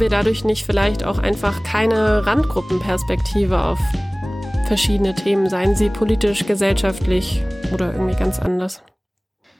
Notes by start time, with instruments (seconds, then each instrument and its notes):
Already playing: upright bass A#1, tine electric piano G#3 A#3 C#4 F4 A#4, flute D#6
0.09 ride, maracas
0.21 upright bass G1, snare, hi-hat pedal, ride, maracas
0.41 maracas
0.52 low conga, maracas
0.70 kick, ride, maracas
0.81 upright bass A1, tine electric piano A3 C#4 E4 G4 B4, kick, ride, maracas
1.02 maracas
1.14 kick, maracas
1.33 snare, ride, high conga, maracas
1.45 upright bass E2, flute B5, snare, hi-hat pedal, ride, maracas
1.65 flute A5, high conga, maracas
1.76 tine electric piano A3 C#4 E4 G4 A4, flute C#6, low conga, maracas
1.94 flute D#6, ride, maracas
2.06 upright bass G#1, tine electric piano G#3 C4 D#4 G4 A#4, flute D6, kick, ride, maracas
2.14 tine electric piano C5
2.26 maracas
2.37 kick, snare, low conga, maracas
2.57 flute C6, ride, maracas
2.69 upright bass A#1, snare, hi-hat pedal, ride, maracas
2.88 maracas
2.99 flute A#5, low conga, maracas
3.18 kick, ride, maracas
3.31 upright bass C2, flute G#5, ride, maracas
3.49 flute G5, kick, maracas
3.62 flute A#5, maracas
3.79 flute G#5, kick, snare, ride, high conga, maracas
3.92 upright bass F#1, flute G5, snare, hi-hat pedal, ride, maracas
4.12 flute G#5, high conga, maracas
4.22 tine electric piano G#3 C4 D#4 G4 C5, flute A#5, low conga, maracas
4.41 flute G5, ride, maracas
4.54 tine electric piano G#3 C4 D#4 F4 C5, flute G#5, kick, ride, maracas
4.73 flute A#5, maracas
4.84 kick, snare, low conga, maracas
4.88 flute G5
5.04 flute G#5, ride, maracas
5.15 snare, hi-hat pedal, ride, maracas
5.35 maracas
5.46 low conga, maracas
5.65 kick, ride, maracas
5.76 tine electric piano G#3 A#3 D4 F4 A4, kick, ride, maracas
5.84 tine electric piano A#4
5.96 maracas
6.09 kick, maracas
6.27 snare, ride, high conga, maracas
6.39 snare, hi-hat pedal, ride, maracas
6.59 high conga, maracas
6.69 tine electric piano G#3 A#3 D4 F4 A#4, kick, low conga, maracas
6.89 ride, maracas
6.95 tenor saxophone F3, flute A4
6.99 upright bass D#2, tine electric piano F#3 A#3 C#4 D#4 A#4, tenor saxophone F#3, kick, ride, maracas
7.04 flute A#4
7.20 maracas
7.26 tenor saxophone B3, flute D#5
7.31 tenor saxophone A#3, flute C#5, kick, snare, high conga, low conga, maracas
7.50 muted upright bass stroke, ride, maracas
7.63 upright bass A#1, snare, hi-hat pedal, ride, maracas
7.82 high conga, maracas
7.93 tenor saxophone B3, flute D#5, low conga, maracas
8.12 kick, ride, maracas
8.25 upright bass B1, ride, maracas
8.43 kick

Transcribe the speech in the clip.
wir dadurch nicht vielleicht auch einfach keine Randgruppenperspektive auf verschiedene Themen, seien sie politisch, gesellschaftlich oder irgendwie ganz anders?